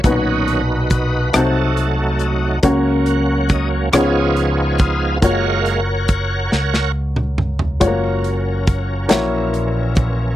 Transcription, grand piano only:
X:1
M:6/8
L:1/8
Q:3/8=46
K:F#
V:1 name="Grand piano"
[A,,B,,DFB]3 [=C,=A,_E_G=c]3 | [C,A,CFc]3 [C,B,EGc]3 | [A,EFc]6 | [G,A,EFc]3 [A,,A,=EFc]3 |]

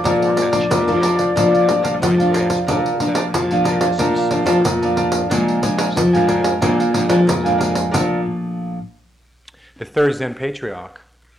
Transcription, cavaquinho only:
X:1
M:4/4
L:1/16
Q:1/4=91
K:Bb
V:1 name="Cavaquinho"
[Bdfa]2 [Bdfa] [Bdfa] z [dfa] [Bdfa] [dfa] [Bdfa] [dfa] [Bdfa] [Bdfa] z [dfa] [Bdfa]2 | [Bdfa]2 [Bdfa] [Bdfa] z [dfa] [Bdfa] [dfa] [Bdfa] [dfa] [Bdfa] [Bdfa] z [dfa] [Bdfa]2 | [DBf_a]2 [DBfa] [DBfa] z [Bfa] [DBfa] [Bfa] [DBfa] [Bfa] [DBfa] [DBfa] z [Bfa] [DBfa]2 | [Bdfa]2 z12 z2 |]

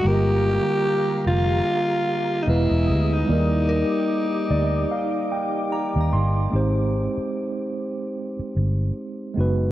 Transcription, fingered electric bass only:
X:1
M:4/4
L:1/16
Q:"Swing 16ths" 1/4=74
K:Ablyd
V:1 name="Fingered electric bass" clef=bass
G,,,3 z3 F,,,2 z4 =E,,, E,,, D,,2 | E,,3 z3 D,,2 z4 z E,, G,,,2 | A,,,3 z6 z G,,,2 z2 ^F,,,2 |]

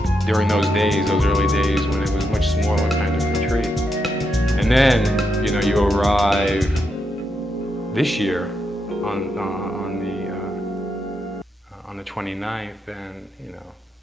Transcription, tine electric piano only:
X:1
M:4/4
L:1/16
Q:"Swing 16ths" 1/4=105
K:Gblyd
V:1 name="Tine electric piano"
z3 [=A,EGe]4 [A,EGe]8- [A,EGe] | z3 [B,EGd]4 [B,EGd]8- [B,EGd] | z3 [A,EGe]4 [A,EGe]8- [A,EGe] | [B,DAc]12- [B,DAc]2 [A,FGB]2- |
[A,FGB]16 |]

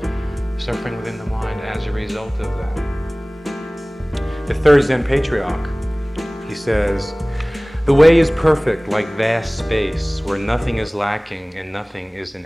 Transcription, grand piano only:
X:1
M:4/4
L:1/8
Q:"Swing 16ths" 1/4=88
K:F
V:1 name="Grand piano"
[F,A,EG]2 [F,A,EG]2 [G,B,FA]3 [G,B,FA] | [F,A,EG]2 [F,A,EG]2 [_E,B,DG]3 [E,B,DG] | [F,A,EG]2 [F,A,EG]2 [G,B,FA]3 [G,B,FA] | [F,A,EG]2 [F,A,EG]2 [_E,B,DG]3 [E,B,DG] |]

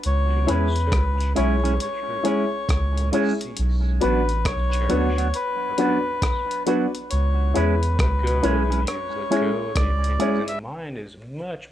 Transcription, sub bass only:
X:1
M:4/4
L:1/8
Q:"Swing 16ths" 1/4=68
K:C#phr
V:1 name="Sub bass" clef=bass
C,, E,, C,, B,,, z2 C,, z | B,,, A,,, B,,, D,, z4 | C,, E,, C,, B,,, z2 C,, z |]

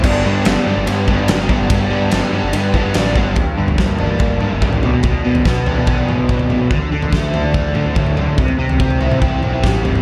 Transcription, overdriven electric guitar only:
X:1
M:4/4
L:1/8
Q:1/4=144
K:G
V:1 name="Overdriven electric guitar" clef=bass
[G,,D,G,B,D] [G,,D,G,B,D] [G,,D,G,B,D] [G,,D,G,B,D] [G,,D,G,B,D] [G,,D,G,B,D] [G,,D,G,B,D] [G,,D,G,B,D] | [G,,D,G,B,D] [G,,D,G,B,D] [G,,D,G,B,D] [G,,D,G,B,D] [G,,D,G,B,D] [G,,D,G,B,D] [G,,D,G,B,D] [G,,D,G,B,D] | G,, D, _B, D B, D, G, =B,, | B,, B,, B, D B, B,, F, B,, |
D, D, A, D A, D, F, D, | C, C, C E C C, G, C, |]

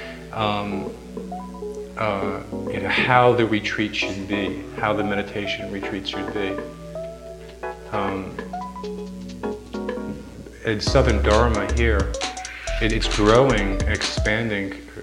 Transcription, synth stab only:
X:1
M:4/4
L:1/16
Q:"Swing 16ths" 1/4=133
K:C#m
V:1 name="Synth stab"
z3 [FABeg] z2 [FABeg] z8 z | z3 [G,B,CF^A] z2 [G,B,CFA]2 [G,B,CFA] z6 z | z3 [CEFBd] z2 [CEFBd] z8 z | z3 [E=GA=df] z2 [EGAdf]2 [EGAdf] z6 z |
z3 [FABeg] z2 [FABeg] z8 z | z3 [G,B,CF^A] z2 [G,B,CFA]2 [G,B,CFA] z6 z | [CEFBd]3 [CEFBd] z2 [CEFBd] z8 z | z3 [E=GA=df] z2 [EGAdf]2 [EGAdf] z6 z |]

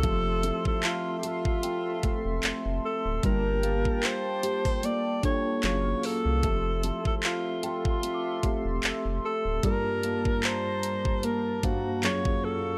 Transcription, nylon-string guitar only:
X:1
M:4/4
L:1/16
Q:"Swing 16ths" 1/4=75
K:F
V:1 name="Nylon-string guitar"
[F,A]2 [CEA]4 A2 C2 C6 | G,2 [B,F]2 F2 G A B,2 B,2 _G,4 | [F,A]2 [CEA]4 A2 C2 C6 | G,2 [B,F]6 B,2 B,2 _G,4 |]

